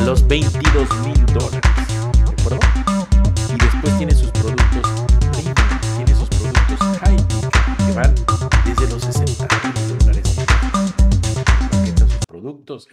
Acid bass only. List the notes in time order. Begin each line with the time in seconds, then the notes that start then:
0.05 E3
0.17 B2
0.30 A2
0.41 A2
0.54 C3
0.66 A2
0.79 C4
0.91 A2
1.03 B2
1.28 D3
1.40 A2
1.53 C3
1.64 A2
1.77 C4
1.89 A2
2.02 B2
2.26 A3
2.38 A1
2.51 C3
2.63 G2
2.75 C4
2.87 G3
3.00 E3
3.12 G3
3.25 A3
3.37 A2
3.49 C3
3.61 G2
3.74 C4
3.86 G3
3.98 E3
4.10 B2
4.23 A2
4.35 A2
4.48 C3
4.60 A2
4.72 C4
4.84 A2
4.97 B2
5.09 B2
5.21 D3
5.33 A2
5.46 C3
5.58 A2
5.71 C4
5.82 A2
5.95 B2
6.07 A2
6.20 A3
6.32 A1
6.44 C3
6.56 G2
6.69 C4
6.81 G3
6.93 E3
7.05 G3
7.18 A3
7.30 A2
7.43 C3
7.55 G2
7.67 C4
7.79 G3
7.92 E3
8.04 B2
8.17 A2
8.28 A2
8.41 C3
8.53 A2
8.66 C4
8.78 A2
8.90 B2
9.02 B2
9.15 D3
9.27 A2
9.39 C3
9.51 A2
9.64 C4
9.76 A2
9.89 B2
10.01 A2
10.13 A3
10.25 A1
10.38 C3
10.50 G2
10.62 C4
10.74 G3
10.87 E3
10.99 G3
11.12 A3
11.23 A2
11.36 C3
11.48 G2
11.61 C4
11.73 G3
11.85 E3
11.97 B2
12.10 A2